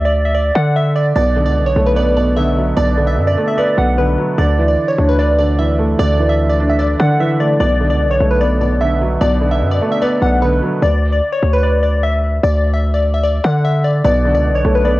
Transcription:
Already playing: 808-style bass D2
0.05 synth pluck D5
0.25 synth pluck E5
0.35 synth pluck D5
0.55 808-style bass D3, synth pluck F#5
0.76 synth pluck E5
0.96 synth pluck D5
1.16 808-style bass B1, felt piano B2, synth pluck D5
1.36 felt piano D3
1.46 808-style bass C#2, synth pluck D5
1.61 808-style bass B1
1.66 synth pluck C#5
1.76 808-style bass B1, felt piano A3
1.87 synth pluck B4
1.96 felt piano B3, synth pluck D5
2.17 felt piano B2, synth pluck D5
2.36 felt piano D3, synth pluck E5
2.57 felt piano F#3
2.77 808-style bass B1, felt piano B2, synth pluck D5
2.97 felt piano D3
3.07 synth pluck E5
3.17 808-style bass F#2
3.27 synth pluck D5
3.37 felt piano A3
3.48 synth pluck E5
3.58 felt piano B3, synth pluck D5
3.78 808-style bass B1, felt piano B2, synth pluck F#5
3.98 felt piano D3, synth pluck B4
4.18 felt piano F#3
4.38 808-style bass D2, felt piano D3, synth pluck D5
4.58 felt piano E3
4.68 synth pluck D5
4.88 synth pluck C#5
4.98 808-style bass D2, felt piano D4
5.09 synth pluck B4
5.19 synth pluck D5, felt piano D5
5.39 felt piano D3, synth pluck D5
5.59 felt piano E3, synth pluck E5
5.79 felt piano A3
5.99 808-style bass D2, felt piano D3, synth pluck D5
6.19 felt piano E3
6.29 synth pluck E5
6.49 synth pluck D5
6.60 felt piano D4
6.70 synth pluck E5
6.79 synth pluck D5, felt piano D5
6.99 808-style bass D3, felt piano D3, synth pluck F#5
7.20 felt piano E3, synth pluck E5
7.40 felt piano A3, synth pluck D5
7.60 808-style bass B1, felt piano B2, synth pluck D5
7.81 felt piano D3
7.90 808-style bass C#2, synth pluck D5
8.05 808-style bass B1
8.11 synth pluck C#5
8.21 808-style bass B1, felt piano A3
8.31 synth pluck B4
8.41 felt piano B3, synth pluck D5
8.61 felt piano B2, synth pluck D5
8.81 felt piano D3, synth pluck E5
9.01 felt piano F#3
9.21 808-style bass B1, felt piano B2, synth pluck D5
9.41 felt piano D3
9.51 synth pluck E5
9.61 808-style bass F#2
9.71 synth pluck D5
9.82 felt piano A3
9.92 synth pluck E5
10.02 felt piano B3, synth pluck D5
10.22 808-style bass B1, felt piano B2, synth pluck F#5
10.42 felt piano D3, synth pluck B4
10.62 felt piano F#3
10.82 808-style bass D2, synth pluck D5
11.12 synth pluck D5
11.32 synth pluck C#5
11.43 808-style bass D2
11.53 synth pluck B4
11.63 synth pluck D5
11.83 synth pluck D5
12.03 synth pluck E5
12.43 808-style bass D2, synth pluck D5
12.74 synth pluck E5
12.94 synth pluck D5
13.14 synth pluck E5
13.23 synth pluck D5
13.44 808-style bass D3, synth pluck F#5
13.65 synth pluck E5
13.84 synth pluck D5
14.04 808-style bass B1, felt piano B2, synth pluck D5
14.25 felt piano D3
14.35 808-style bass C#2, synth pluck D5
14.50 808-style bass B1
14.55 synth pluck C#5
14.65 808-style bass B1, felt piano A3
14.75 synth pluck B4
14.85 felt piano B3, synth pluck D5

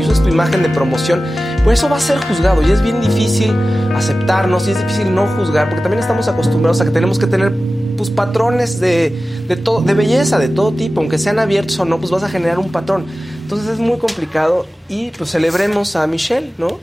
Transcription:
Already playing: tine electric piano D#3 A#3 C4 F4 A#4, clean electric guitar D#3 F4
0.10 clean electric guitar C4, kick, closed hi-hat
0.31 closed hi-hat
0.52 clean electric guitar F4, finger snap, closed hi-hat
0.74 closed hi-hat
0.94 clean electric guitar C4, closed hi-hat
1.37 clean electric guitar F4, closed hi-hat
1.58 kick, closed hi-hat
1.79 clean electric guitar A#3, closed hi-hat
2.00 clean electric guitar C4, closed hi-hat
2.22 clean electric guitar F4, finger snap, closed hi-hat
2.43 kick, closed hi-hat
2.64 clean electric guitar C4, kick
3.04 tine electric piano G#2 G#3 B3 F4, clean electric guitar G#2
3.09 tine electric piano A#4
3.49 clean electric guitar B3
3.91 clean electric guitar D#4
4.33 clean electric guitar B3
4.76 clean electric guitar D#4
5.17 clean electric guitar B3
5.60 clean electric guitar D#4
6.02 clean electric guitar B3
6.42 tine electric piano A#2 G#3 C4 D4
6.47 tine electric piano A#4
9.78 tine electric piano D#3 A#3
9.82 tine electric piano C4 F4
9.87 tine electric piano G4

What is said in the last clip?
usas tu imagen de promoción, pues eso va a ser juzgado y es bien difícil aceptarnos y es difícil no juzgar porque también estamos acostumbrados a que tenemos que tener pues patrones de, de, todo, de belleza de todo tipo, aunque sean abiertos o no, pues vas a generar un patrón. Entonces es muy complicado y pues celebremos a Michelle, ¿no?